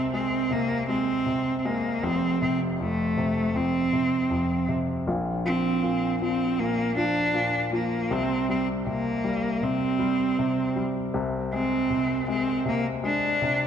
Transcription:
Already playing: C2 C3 G#3
0.13 G#3 C4
0.51 C3 A#3
0.89 G#3 C4
1.26 C3
1.59 C4
1.65 G#3 A#3
2.03 F1 F2 C4
2.42 C3 C4
2.80 F2 A3
3.17 C3
3.55 F2 C4
3.93 C3
4.30 F2
4.69 C3
5.07 A#1 A#2
5.45 F3 C4
5.83 A#2
6.21 F3 C4
6.59 A#2 A#3
6.97 F3 D4
7.34 A#2
7.72 F3 A#3
8.11 C2 C3 C4
8.49 G3 C4
8.86 C3 A#3
9.24 G3
9.62 C3 C4
9.99 G3
10.39 C3
10.76 G3
11.14 C2 C3
11.53 G#3 C4
11.90 C3
12.28 G#3 C4
12.65 C3 A#3
13.04 G#3 D4
13.42 C3

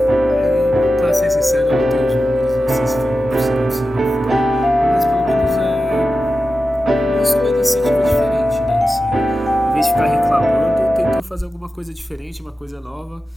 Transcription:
Already playing: A2 A3 B3 C4 D4 E4 G4 A4 C5
0.08 A2 B3 C4 D4 E4 G4
0.30 D5
0.43 C5
0.73 A2 A3 C4 D4 E4 F#4 C5
0.83 G4
1.08 D5
1.41 C5
1.69 B2 C3 A3 D4 E4 F#4
1.80 G4
2.67 B2 C3 A3 D4 E4 A4
3.31 B2 C3 A3 D4 E4 G4
3.96 C3 A3 B3 D4 E4 A4
4.28 C3 A3 B3 D4 E4 G4 G5
4.63 F5
4.79 C3 E3 A3 B3 D4 A4
5.25 C3 A3 B3 D4 E4 G4 E5
5.89 C3 A3 B3 D4 D#4 A4
5.98 E4
6.86 C3 A3 B3 D4 E4 G4 D5
7.40 B4
7.83 C3 A3 B3 D4 E4 A4 D5
8.02 C3 A3 B3 D4 E4 A4
8.18 E5
8.68 F5
8.81 G5
9.12 A2 B3 C4 D4 E4 G4
9.46 G5
9.79 F5
9.95 A2 E3 B3 C4 D4 A4
10.40 A2 B3 C4 D4 E4 A4 E5
11.04 A2 B3 C4 D4 E4 G4

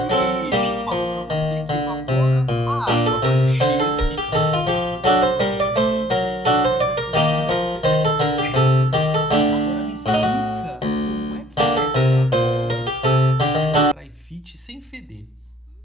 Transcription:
0.10 F#3 C4 A4
0.52 G3 A#3 G4
0.91 F3
1.30 D#3
1.69 D3
2.08 C3
2.49 A#2
2.87 A#2 A#3 D4 G4
3.06 A4
3.23 C3 A#4
3.60 D3 C5
3.80 A4
3.99 A#4
4.18 G4
4.33 D#3 A4
4.53 F4
4.67 F3 G4
5.04 F#3 D4 F#4 A4
5.23 C5
5.40 G3 A#4
5.60 D5
5.76 A3 C5
6.10 F#3 A#4
6.45 D4 F#4 A4
6.65 C5
6.81 D5
6.98 A#4
7.13 D#3 A#3 D#4 G4
7.49 F3 A#4
7.84 D#3 C5
8.05 A4
8.20 D3 A#4
8.38 G4
8.54 C3 A4
8.93 D#3 G4
9.14 A4
9.31 D3 A3 D4 G4
10.06 A2 F#4
10.14 D#4
10.23 F#4
10.82 D2
11.57 D3 A#3 D4 G4
11.77 A4
11.95 C3 A#4
12.32 A#2 C5
12.70 A#4
12.87 G4
13.04 C3 A4
13.40 D3 G4
13.55 D#3
13.74 D3 D4 F#4 A4

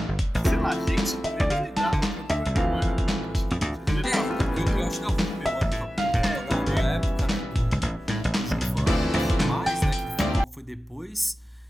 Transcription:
Already playing: G3 B3 C#4 E4
0.09 G1
0.19 kick, closed hi-hat
0.35 A1, closed hi-hat
0.44 D2 F3 A3 C4 E4, kick, closed hi-hat
0.72 closed hi-hat
0.87 muted slap bass stroke, kick, closed hi-hat
0.98 snare, clap, closed hi-hat
1.24 E5, muted slap bass stroke, closed hi-hat
1.40 D2 D5, kick, closed hi-hat
1.50 D3 F5, closed hi-hat
1.77 A5, muted slap bass stroke, snare, closed hi-hat
1.93 D3, kick, closed hi-hat
2.03 snare, clap, closed hi-hat
2.30 D2 E5, closed hi-hat
2.46 C2, closed hi-hat
2.55 D2 E3 F3 A3 C4 F5, kick, closed hi-hat
2.82 kick, closed hi-hat
2.98 muted slap bass stroke, kick, closed hi-hat
3.09 snare, clap, closed hi-hat
3.35 muted slap bass stroke, kick, closed hi-hat
3.51 F2, closed hi-hat
3.61 D2, closed hi-hat
3.87 D3, kick, snare, closed hi-hat
4.04 B3 G4, closed hi-hat
4.14 C4 A4, snare, clap, closed hi-hat
4.30 A3 F4
4.39 A1 E3 G3 B3 C#4, kick, closed hi-hat
4.56 G1, closed hi-hat
4.67 A1, kick, closed hi-hat
4.93 closed hi-hat
5.09 muted slap bass stroke, kick, closed hi-hat
5.19 snare, clap, closed hi-hat
5.46 E5, muted slap bass stroke, closed hi-hat
5.61 A1, kick, closed hi-hat
5.72 A2, closed hi-hat
5.98 F5, muted slap bass stroke, snare, closed hi-hat
6.14 A2, kick, closed hi-hat
6.24 snare, clap, closed hi-hat
6.50 A1 E3 G3 B3 C#4, closed hi-hat
6.66 G1, closed hi-hat
6.77 A1 E5, kick, closed hi-hat
7.03 kick, closed hi-hat
7.19 muted slap bass stroke, kick, closed hi-hat
7.29 snare, clap, closed hi-hat
7.56 muted slap bass stroke, kick, closed hi-hat
7.71 C#2, closed hi-hat
7.82 A1, closed hi-hat
8.08 A2, snare, closed hi-hat
8.24 A1, closed hi-hat
8.34 snare, clap, closed hi-hat
8.51 A1
8.61 B1, closed hi-hat
8.77 C#2, closed hi-hat
8.86 D2 E3 F3 A3 C4 E4 F4 C5 D5, kick, closed hi-hat, crash, tambourine
9.13 D2 E4 F4 C5 D5, closed hi-hat
9.30 kick, closed hi-hat
9.40 D3, snare, clap, closed hi-hat, tambourine
9.66 G5, muted slap bass stroke, open hi-hat, tambourine
9.82 D3, kick, closed hi-hat
9.92 closed hi-hat, tambourine
10.19 D2 E4 F4 C5 D5, snare, closed hi-hat, tambourine
10.35 kick, closed hi-hat
10.40 G5

